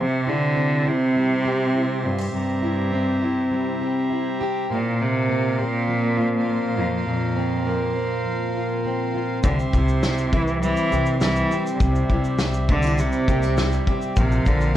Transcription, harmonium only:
Already playing: G4 C5 E5 C6
2.35 A#5
4.70 A#4 C5 F5 C6
9.44 G4 E5 C6
11.80 D5
14.17 A#4 C5 F5 C6

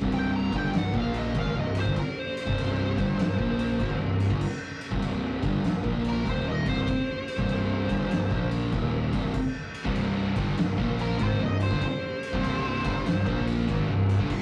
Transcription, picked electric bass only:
0.02 C1
0.52 G1
0.74 C1
0.94 A#1
1.35 G#1
1.56 C1
1.86 G1
2.47 C1
2.98 G1
3.20 C1
3.39 A#1
3.80 G#1
4.00 C1
4.31 G1
4.92 C1
5.43 G1
5.64 C1
5.84 A#1
6.26 D#1
6.66 C1
7.39 C1
7.89 G1
8.12 C1
8.31 A#1
8.72 D#1
9.13 C1
9.85 C1
10.36 G1
10.58 C1
10.78 A#1
11.19 G#1
11.40 C1
11.71 G1
12.34 C1
12.85 G1
13.06 C1
13.27 A#1
13.68 G#1
13.88 C1
14.19 G1

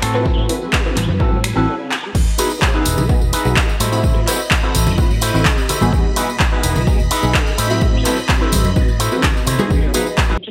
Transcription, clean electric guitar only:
0.02 C4 F#4 A4
1.20 C4 F#4 A4
1.56 C4 F#4 A4
1.91 muted clean electric guitar stroke
2.03 muted clean electric guitar stroke
2.38 D#4 E4 G#4 B4
2.62 muted clean electric guitar stroke
2.74 D#4 E4 G#4 B4
3.33 D#4 E4 G#4 B4
3.80 E4 F#4 A4 C5
4.27 E4 F#4 A4 C5
4.51 muted clean electric guitar stroke
4.63 E4 F#4 A4 C5
5.21 E4 F#4 A4 C5
5.69 E4 F#4 A4 C5
6.16 D#4 E4 G#4 B4
6.40 muted clean electric guitar stroke
6.52 D#4 E4 G#4 B4
7.11 D#4 E4 G#4 B4
7.58 E4 F#4 A4 C5
8.05 E4 F#4 A4 C5
8.41 E4 F#4 A4 C5
8.99 E4 F#4 A4 C5
9.46 E4 F#4 A4 C5
9.94 D#4 E4 G#4 B4
10.30 D#4 E4 G#4 B4

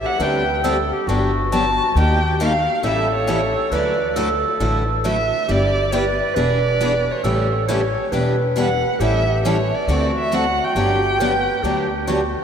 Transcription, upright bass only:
0.19 D2
1.07 G1
1.95 D#2
2.83 A1
3.71 D2
4.60 A1
5.48 G1
6.36 E1
7.24 A1
8.12 E1
9.00 A1
9.87 D2
10.75 G1
11.63 D2

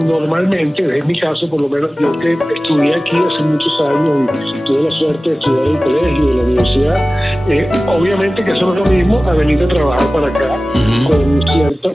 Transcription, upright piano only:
Already playing: D3 B3 D4 G4 D5
1.97 A#4
2.03 E3 G#3 B3 E4 B4
2.40 E4 C#5
2.77 F#4 D5
3.10 A#4
3.14 E4 B4
3.90 B4
3.94 D4
4.28 A2 E3 C#4 E4 C#5
5.43 E4 B4
5.74 D5
5.82 E4 C#5
6.57 F#3 A3 B3 F#4 D5
6.95 A4 F#5
7.70 G3 E5
8.46 A3 B3 F#4
8.84 C#3 D3 A3 F#4 D5
9.98 D4 B4
10.35 E4 C#5
10.74 D3 A3 C#4
11.11 F#3 B3 D4 G#4 D5
11.48 A4 F#5

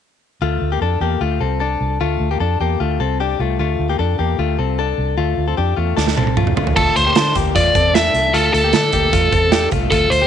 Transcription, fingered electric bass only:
0.41 D2
0.61 D2
0.81 F2
1.01 E2
1.20 D2
1.41 C2
1.81 C2
2.01 D2
2.20 D2
2.40 F2
2.60 E2
2.80 D2
3.00 C2
3.39 C2
3.59 D2
3.79 D2
3.99 F2
4.19 E2
4.38 D2
4.59 C2
4.98 C2
5.18 D2
5.37 D2
5.58 F2
5.77 E2
5.97 D2
6.17 C2
6.57 D2
6.77 D2
6.96 D2
7.16 D3
7.35 D2
7.56 E2
7.75 E2
8.14 C2
8.33 D2
8.54 D2
8.73 D3
8.93 D2
9.13 E2
9.32 E2
9.72 C2
9.92 D2
10.11 D2

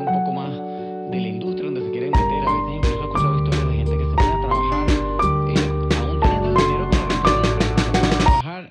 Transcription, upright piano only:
Already playing: G5
0.07 F#5
2.13 A#5
2.47 C6
3.15 D6
4.18 A#5
4.51 C6
5.19 D6
6.22 A5
6.56 C6
7.25 D6
8.26 A#5

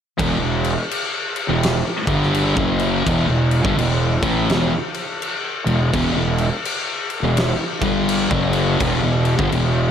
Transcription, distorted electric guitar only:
0.18 E2 B2
0.40 E2 B2
1.49 E2 B2
2.07 G2 D3 G3
2.57 F#2 C#3 F#3
3.06 E2 B2
3.28 E2 B2
3.65 G2 D3
3.78 E2 B2
4.22 A2 E3 A3
4.50 E2 B2
5.66 E2 B2
5.93 E2 B2
6.16 E2 B2
7.23 E2 B2
7.81 G2 D3 G3
8.30 F#2 C#3 F#3
8.80 E2 B2
9.03 E2 B2
9.38 G2 D3
9.52 E2 B2

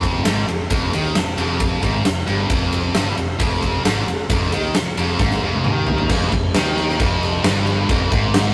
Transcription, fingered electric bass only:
Already playing: F1
0.25 G#1
0.48 F1
0.70 F1
0.93 D#2
1.16 F1
1.38 F1
1.82 G#1
2.05 F1
2.27 G1
2.50 F1
2.95 G1
3.18 F1
3.40 F1
3.84 G#1
4.08 F1
4.30 F1
4.52 D#2
4.74 F1
4.98 F1
5.19 G#1
5.43 F1
5.65 D#2
6.10 F1
6.32 F1
6.54 D#2
7.00 F1
7.44 G1
7.89 F1
8.12 G#1

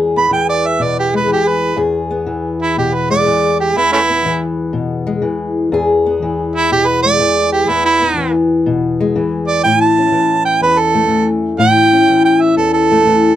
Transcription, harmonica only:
0.17 B5
0.33 G5
0.49 D5
0.67 E5
0.83 D5
0.99 G4
1.16 B4
1.32 G4
1.48 B4
2.62 E4
2.78 G4
2.94 B4
3.10 D5
3.60 G4
3.77 E4
3.93 A3 C#4 E4
6.55 E4
6.72 G4
6.87 B4
7.02 D5
7.52 G4
7.69 E4
7.85 E4
9.47 D5
9.63 G5
9.81 A5
10.45 G5
10.62 B4
10.79 A4
11.60 G5
12.25 G5
12.41 E5
12.57 A4
12.73 A4

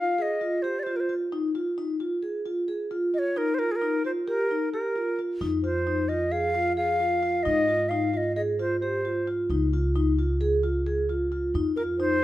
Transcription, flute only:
Already playing: F5
0.18 D#5 F5
0.62 C5
0.79 C5 D5
0.96 A#4 C5
3.14 D#5
3.19 C#5
3.37 A#4
3.54 C5
3.59 A#4
3.71 G#4
3.76 A#4
4.05 C5
4.27 A#4
4.72 A#4
5.64 C5
6.08 D#5
6.32 F5
6.76 F5
7.43 D#5
7.89 F5
8.14 D#5 F5
8.36 D#5
8.59 C5
8.80 C5
11.76 A#4
11.99 C5

